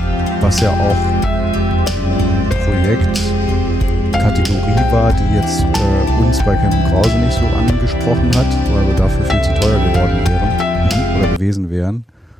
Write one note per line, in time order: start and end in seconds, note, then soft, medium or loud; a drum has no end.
0.00 0.23 F1 medium
0.00 2.50 F3 medium
0.00 0.58 G3 medium
0.00 5.07 G#3 medium
0.00 10.23 C4 medium
0.00 5.06 F4 medium
0.00 1.53 G4 medium
0.00 2.48 G4 medium
0.00 11.36 C5 medium
0.00 0.61 F5 medium
0.26 0.89 C4 medium
0.42 0.57 F1 medium
0.42 floor tom medium
0.58 0.87 F1 medium
0.58 1.21 G#3 medium
0.58 1.25 G5 medium
0.58 snare loud
0.90 1.19 F1 medium
0.90 2.19 C4 soft
1.22 1.51 F1 medium
1.22 1.85 G#3 medium
1.22 1.90 E5 medium
1.22 kick medium
1.22 floor tom medium
1.53 1.84 F1 medium
1.53 2.52 G4 medium
1.71 floor tom medium
1.86 2.16 F1 medium
1.86 3.15 G#3 soft
1.86 2.54 D5 medium
1.86 snare medium
2.19 2.48 G1 medium
2.19 2.83 C4 soft
2.19 floor tom medium
2.51 2.80 F1 medium
2.51 5.10 F3 medium
2.51 4.12 G4 medium
2.51 5.08 G4 medium
2.51 4.18 C5 medium
2.51 kick medium
2.51 floor tom loud
2.84 3.48 C4 medium
3.00 3.15 F1 medium
3.00 floor tom medium
3.16 3.45 F1 medium
3.16 3.80 G#3 soft
3.16 snare medium
3.48 3.78 F1 medium
3.48 4.77 C4 soft
3.48 floor tom medium
3.80 4.09 F1 medium
3.80 4.44 G#3 medium
3.80 kick medium
3.80 floor tom medium
4.13 4.42 F1 medium
4.13 5.11 G4 medium
4.13 4.80 F5 loud
4.29 floor tom medium
4.45 4.79 F1 medium
4.45 5.17 G#3 medium
4.45 snare medium
4.77 5.07 B1 medium
4.77 5.42 C4 medium
4.77 5.77 G5 medium
5.10 5.39 C2 medium
5.10 10.22 E3 medium
5.10 10.22 D4 medium
5.10 6.70 E4 medium
5.10 11.36 G5 medium
5.10 kick loud
5.10 floor tom loud
5.42 6.06 D4 medium
5.42 7.22 G4 soft
5.59 5.73 C2 medium
5.59 floor tom medium
5.74 6.04 C2 medium
5.74 7.04 G3 medium
5.74 6.41 A5 medium
5.74 snare medium
6.07 6.36 C2 medium
6.07 7.36 D4 medium
6.39 6.68 C2 medium
6.39 8.96 E3 medium
6.39 7.00 G5 medium
6.39 kick medium
6.39 floor tom medium
6.71 7.00 C2 medium
6.71 7.68 E4 medium
6.88 floor tom medium
7.04 7.32 C2 medium
7.04 8.33 G3 medium
7.04 7.70 E5 medium
7.04 snare loud
7.36 7.65 B1 medium
7.36 8.00 D4 medium
7.36 floor tom medium
7.68 7.97 C2 medium
7.68 10.26 C3 medium
7.68 9.30 E4 medium
7.68 9.35 D5 medium
7.68 kick loud
7.68 floor tom medium
8.01 8.64 D4 soft
8.17 8.31 C2 medium
8.17 floor tom medium
8.33 8.61 C2 medium
8.33 9.61 G3 medium
8.33 snare medium
8.66 8.94 C2 medium
8.66 9.93 D4 soft
8.97 9.26 C2 medium
8.97 10.25 E3 medium
8.97 kick medium
8.97 floor tom medium
9.30 9.58 C2 medium
9.30 9.96 E5 loud
9.34 10.55 A4 medium
9.45 floor tom medium
9.62 9.90 C2 medium
9.62 10.91 G3 medium
9.62 snare medium
9.94 10.23 G1 medium
9.94 10.33 D4 medium
9.94 10.28 F5 medium
9.94 floor tom medium
10.25 11.36 F3 medium
10.25 11.36 C4 medium
10.25 11.36 F4 medium
10.25 11.36 G4 medium
10.25 10.59 G5 medium
10.25 kick loud
10.25 floor tom medium
10.44 11.36 F4 medium
10.58 11.22 C4 medium
10.58 10.93 E5 medium
10.75 10.89 F1 medium
10.75 floor tom medium
10.91 11.36 G#3 medium
10.91 11.36 C4 medium
10.91 11.25 F5 medium
10.91 snare loud
11.23 11.36 F1 medium
11.23 11.36 C4 soft
11.23 11.36 D5 medium